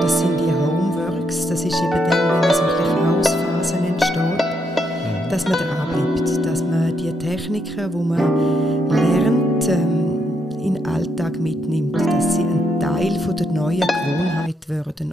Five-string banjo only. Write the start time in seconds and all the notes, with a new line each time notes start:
Already playing: D5
2.12 B4
2.43 C#5
2.50 D5
3.26 E5
4.02 F#5
4.39 E5
4.77 E5
5.46 A#4
5.53 B4
13.82 A5
13.89 G#5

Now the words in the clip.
Das sind die Homeworks. Das ist eben dann, wenn so ein bisschen Chaosphasen entsteht, mhm. dass man dranbleibt, dass man die Techniken, wo man lernt, ähm, in den Alltag mitnimmt, dass sie ein Teil von der neuen Gewohnheit werden